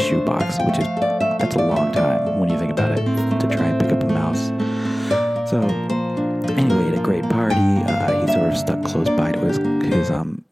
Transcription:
Already playing: F3 A3
0.00 C5
0.11 D4
0.40 F3 F5
0.59 G5
0.69 A3
0.81 F5
0.97 A4
1.02 D5
1.20 A3 E5
1.39 F5
1.45 F4
1.58 D5
1.71 A3
1.76 E5
1.96 F4 D5
2.26 A4
2.49 A3
2.77 A2 C5
2.97 A4
3.06 C4
3.17 A#4
3.31 A3
3.50 D5
3.57 C4 C5
3.84 F4
4.09 A3
4.33 C4
4.60 A3
4.85 C4
5.11 A#2 D5
5.36 A#3
5.62 F3
5.69 A#4
5.89 A#3 C5
6.17 D4
6.44 F3
6.49 A4
6.70 A#3 A#4
6.96 F3
7.23 A#3
7.50 G2 G5
7.76 A#3
7.88 F5
8.00 D3
8.08 D5
8.27 A#3 E5
8.55 D4
8.83 D3
9.06 A#3 D5
9.36 D3
9.49 G4
9.64 A#3
9.91 F2 C5

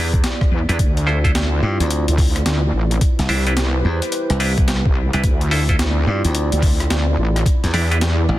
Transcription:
Already playing: E2 B3 E4 G4 D5
0.13 kick, closed hi-hat
0.24 snare, closed hi-hat
0.41 kick, cross-stick
0.51 E2
0.69 E2 D4 E4 G4 B4, closed hi-hat
0.79 D2 C4 E4 F4, kick, closed hi-hat
0.97 closed hi-hat
1.07 E4 F4 A4 C5, cross-stick
1.24 E4 F4 A4 C5, kick, closed hi-hat
1.35 snare, closed hi-hat
1.63 G2
1.80 D2, closed hi-hat
1.91 closed hi-hat
2.08 D2, closed hi-hat
2.18 kick, open hi-hat
2.36 cross-stick, closed hi-hat
2.46 D2, snare, closed hi-hat
2.74 A1
2.91 closed hi-hat
3.01 G4 B4 C5, kick, closed hi-hat
3.19 C2, snare, closed hi-hat
3.29 C2 D4 E4 G4 C5, cross-stick, open hi-hat
3.47 D4 E4 G4 B4, closed hi-hat
3.57 snare, closed hi-hat
3.85 E2
4.02 closed hi-hat
4.12 closed hi-hat
4.30 C2, cross-stick, closed hi-hat
4.40 D4 E4 G4 B4, open hi-hat
4.58 kick, closed hi-hat
4.68 snare, closed hi-hat
4.77 cross-stick
4.86 C2, kick
5.13 C2 D4 E4 G4 B4, closed hi-hat
5.24 D2 C4 F4 D5, kick, closed hi-hat
5.41 closed hi-hat
5.51 E4 F4 A4 C5, cross-stick, open hi-hat
5.69 E4 F4 A4 C5, kick, closed hi-hat
5.79 snare, closed hi-hat
6.07 G2
6.25 D2, closed hi-hat
6.35 closed hi-hat
6.52 D2, closed hi-hat
6.62 kick, open hi-hat
6.80 cross-stick, closed hi-hat
6.90 D2, snare, closed hi-hat
7.18 A1
7.36 cross-stick, closed hi-hat
7.46 B3 G4 D5, kick, closed hi-hat
7.64 E2, snare, closed hi-hat
7.74 E2 D4 E4 G4 D5, cross-stick, open hi-hat
7.91 D4 E4 G4 B4, closed hi-hat
8.01 snare, closed hi-hat
8.29 A1

